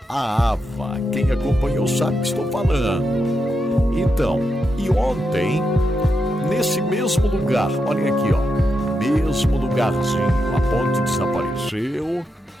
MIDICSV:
0, 0, Header, 1, 3, 480
1, 0, Start_track
1, 0, Key_signature, -4, "minor"
1, 0, Tempo, 566038
1, 326, Time_signature, 4, 2, 24, 8
1, 9916, End_track
2, 0, Start_track
2, 0, Title_t, "Analog synth pad"
2, 0, Program_c, 0, 89
2, 324, Note_on_c, 0, 65, 76
2, 325, Note_on_c, 0, 56, 74
2, 325, Note_on_c, 0, 72, 89
2, 326, Note_on_c, 0, 48, 79
2, 2226, Note_off_c, 0, 48, 0
2, 2226, Note_off_c, 0, 56, 0
2, 2226, Note_off_c, 0, 72, 0
2, 2243, Note_on_c, 0, 49, 79
2, 2243, Note_on_c, 0, 58, 72
2, 2243, Note_on_c, 0, 73, 87
2, 4130, Note_off_c, 0, 65, 0
2, 4145, Note_off_c, 0, 49, 0
2, 4145, Note_off_c, 0, 58, 0
2, 4145, Note_off_c, 0, 73, 0
2, 4164, Note_on_c, 0, 72, 92
2, 4165, Note_on_c, 0, 51, 82
2, 4165, Note_on_c, 0, 66, 76
2, 4166, Note_on_c, 0, 56, 72
2, 6066, Note_off_c, 0, 51, 0
2, 6066, Note_off_c, 0, 66, 0
2, 6066, Note_off_c, 0, 72, 0
2, 6079, Note_on_c, 0, 73, 90
2, 6080, Note_on_c, 0, 49, 80
2, 6080, Note_on_c, 0, 65, 73
2, 7983, Note_off_c, 0, 49, 0
2, 7983, Note_off_c, 0, 73, 0
2, 8005, Note_on_c, 0, 48, 83
2, 8006, Note_on_c, 0, 72, 94
2, 9892, Note_off_c, 0, 56, 0
2, 9906, Note_off_c, 0, 48, 0
2, 9906, Note_off_c, 0, 72, 0
2, 9916, Note_off_c, 0, 65, 0
2, 9916, End_track
3, 0, Start_track
3, 0, Title_t, "Drums"
3, 325, Note_on_c, 9, 36, 102
3, 325, Note_on_c, 9, 42, 77
3, 409, Note_off_c, 9, 42, 0
3, 410, Note_off_c, 9, 36, 0
3, 565, Note_on_c, 9, 42, 57
3, 650, Note_off_c, 9, 42, 0
3, 805, Note_on_c, 9, 42, 83
3, 890, Note_off_c, 9, 42, 0
3, 1045, Note_on_c, 9, 36, 90
3, 1045, Note_on_c, 9, 42, 59
3, 1130, Note_off_c, 9, 36, 0
3, 1130, Note_off_c, 9, 42, 0
3, 1285, Note_on_c, 9, 36, 100
3, 1285, Note_on_c, 9, 42, 85
3, 1370, Note_off_c, 9, 36, 0
3, 1370, Note_off_c, 9, 42, 0
3, 1526, Note_on_c, 9, 42, 63
3, 1611, Note_off_c, 9, 42, 0
3, 1765, Note_on_c, 9, 42, 86
3, 1850, Note_off_c, 9, 42, 0
3, 2005, Note_on_c, 9, 42, 62
3, 2090, Note_off_c, 9, 42, 0
3, 2245, Note_on_c, 9, 36, 109
3, 2245, Note_on_c, 9, 42, 84
3, 2330, Note_off_c, 9, 36, 0
3, 2330, Note_off_c, 9, 42, 0
3, 2485, Note_on_c, 9, 42, 56
3, 2570, Note_off_c, 9, 42, 0
3, 2725, Note_on_c, 9, 42, 84
3, 2810, Note_off_c, 9, 42, 0
3, 2965, Note_on_c, 9, 42, 62
3, 3050, Note_off_c, 9, 42, 0
3, 3205, Note_on_c, 9, 36, 106
3, 3205, Note_on_c, 9, 42, 86
3, 3290, Note_off_c, 9, 36, 0
3, 3290, Note_off_c, 9, 42, 0
3, 3445, Note_on_c, 9, 36, 98
3, 3446, Note_on_c, 9, 42, 66
3, 3530, Note_off_c, 9, 36, 0
3, 3531, Note_off_c, 9, 42, 0
3, 3685, Note_on_c, 9, 42, 88
3, 3770, Note_off_c, 9, 42, 0
3, 3925, Note_on_c, 9, 36, 54
3, 3926, Note_on_c, 9, 42, 59
3, 4010, Note_off_c, 9, 36, 0
3, 4010, Note_off_c, 9, 42, 0
3, 4165, Note_on_c, 9, 36, 105
3, 4166, Note_on_c, 9, 42, 76
3, 4250, Note_off_c, 9, 36, 0
3, 4250, Note_off_c, 9, 42, 0
3, 4406, Note_on_c, 9, 42, 61
3, 4490, Note_off_c, 9, 42, 0
3, 4645, Note_on_c, 9, 42, 81
3, 4730, Note_off_c, 9, 42, 0
3, 4885, Note_on_c, 9, 36, 97
3, 4886, Note_on_c, 9, 42, 60
3, 4970, Note_off_c, 9, 36, 0
3, 4970, Note_off_c, 9, 42, 0
3, 5125, Note_on_c, 9, 36, 115
3, 5125, Note_on_c, 9, 42, 84
3, 5210, Note_off_c, 9, 36, 0
3, 5210, Note_off_c, 9, 42, 0
3, 5365, Note_on_c, 9, 42, 61
3, 5450, Note_off_c, 9, 42, 0
3, 5605, Note_on_c, 9, 42, 86
3, 5689, Note_off_c, 9, 42, 0
3, 5845, Note_on_c, 9, 42, 60
3, 5930, Note_off_c, 9, 42, 0
3, 6085, Note_on_c, 9, 36, 111
3, 6086, Note_on_c, 9, 42, 76
3, 6170, Note_off_c, 9, 36, 0
3, 6171, Note_off_c, 9, 42, 0
3, 6325, Note_on_c, 9, 42, 55
3, 6410, Note_off_c, 9, 42, 0
3, 6566, Note_on_c, 9, 42, 78
3, 6651, Note_off_c, 9, 42, 0
3, 6806, Note_on_c, 9, 42, 58
3, 6891, Note_off_c, 9, 42, 0
3, 7046, Note_on_c, 9, 36, 111
3, 7046, Note_on_c, 9, 42, 76
3, 7130, Note_off_c, 9, 36, 0
3, 7130, Note_off_c, 9, 42, 0
3, 7286, Note_on_c, 9, 36, 97
3, 7286, Note_on_c, 9, 42, 59
3, 7371, Note_off_c, 9, 36, 0
3, 7371, Note_off_c, 9, 42, 0
3, 7526, Note_on_c, 9, 42, 82
3, 7610, Note_off_c, 9, 42, 0
3, 7766, Note_on_c, 9, 36, 59
3, 7766, Note_on_c, 9, 42, 58
3, 7850, Note_off_c, 9, 36, 0
3, 7851, Note_off_c, 9, 42, 0
3, 8005, Note_on_c, 9, 36, 104
3, 8006, Note_on_c, 9, 42, 74
3, 8090, Note_off_c, 9, 36, 0
3, 8091, Note_off_c, 9, 42, 0
3, 8245, Note_on_c, 9, 42, 55
3, 8330, Note_off_c, 9, 42, 0
3, 8485, Note_on_c, 9, 42, 77
3, 8570, Note_off_c, 9, 42, 0
3, 8725, Note_on_c, 9, 42, 55
3, 8726, Note_on_c, 9, 36, 93
3, 8810, Note_off_c, 9, 36, 0
3, 8810, Note_off_c, 9, 42, 0
3, 8965, Note_on_c, 9, 36, 112
3, 8965, Note_on_c, 9, 42, 81
3, 9050, Note_off_c, 9, 36, 0
3, 9050, Note_off_c, 9, 42, 0
3, 9205, Note_on_c, 9, 42, 62
3, 9289, Note_off_c, 9, 42, 0
3, 9445, Note_on_c, 9, 42, 80
3, 9529, Note_off_c, 9, 42, 0
3, 9685, Note_on_c, 9, 42, 56
3, 9770, Note_off_c, 9, 42, 0
3, 9916, End_track
0, 0, End_of_file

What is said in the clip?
Aava. Quem acompanhou sabe que estou falando. Então, e ontem, nesse mesmo lugar, olhem aqui, ó, mesmo lugarzinho, a ponte desapareceu.